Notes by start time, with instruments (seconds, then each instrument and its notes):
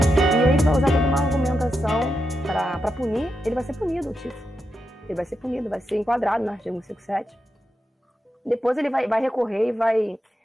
Already playing: fingered electric bass D#2, clean electric guitar D#3 D#4 F#4 G#4 C#5 F5
0.01 kick, shaker
0.15 clean electric guitar D#3 D#4 F#4 C#5, high bongo, shaker
0.20 clean electric guitar F#5
0.31 shaker
0.45 fingered electric bass D#2
0.59 kick, shaker
0.74 shaker
0.86 fingered electric bass D#2, clean electric guitar D#3 D#4 F#4 C#5, kick, high bongo, shaker
0.90 clean electric guitar F5
1.17 shaker
1.31 fingered electric bass D#2, shaker
1.45 shaker
1.60 shaker
1.73 fingered electric bass D#2, high bongo, shaker
1.87 clean electric guitar D#3 D#4 F#4 G#4 C#5 F5, shaker
2.02 cross-stick, shaker
2.17 fingered electric bass D#2
2.30 shaker
2.43 clean electric guitar D#3 D#4 F#4 C#5, high bongo, shaker
2.48 clean electric guitar F#5
2.59 shaker
2.73 fingered electric bass D#2, kick
2.87 shaker
3.03 shaker
3.14 fingered electric bass G#1, clean electric guitar G#3 D#4 F#4 A#4 C5, kick, high bongo, shaker
3.44 shaker
3.59 fingered electric bass G#1, shaker
3.73 shaker
3.88 shaker
4.02 fingered electric bass G#1, high bongo, shaker
4.15 clean electric guitar G#3 D#4 F#4 A#4 C5, shaker
4.30 cross-stick, shaker
4.44 fingered electric bass G#1
4.58 kick, shaker
4.71 clean electric guitar G#3 D#4 F#4 A#4, high bongo, shaker
4.76 clean electric guitar D#5
4.88 shaker
5.03 fingered electric bass G#1
5.16 kick, shaker
5.32 shaker
5.42 fingered electric bass G#1, clean electric guitar G#3 D#4 F#4 A#4, kick, high bongo, shaker
5.47 clean electric guitar C5
5.73 shaker
5.88 fingered electric bass G#1, shaker
6.02 shaker
6.17 shaker
6.30 fingered electric bass G#1, high bongo, shaker
6.45 clean electric guitar G#3 D#4 F#4 A#4 C5, shaker
6.59 cross-stick, shaker
6.74 fingered electric bass G#1, shaker
6.87 clean electric guitar G#3 D#4 F#4 A#4 D#5, kick, shaker
7.03 high bongo, shaker
7.18 shaker
7.30 fingered electric bass G#1, clean electric guitar G#3 D#4 F#4 A#4 D#5, kick
7.46 shaker
7.61 shaker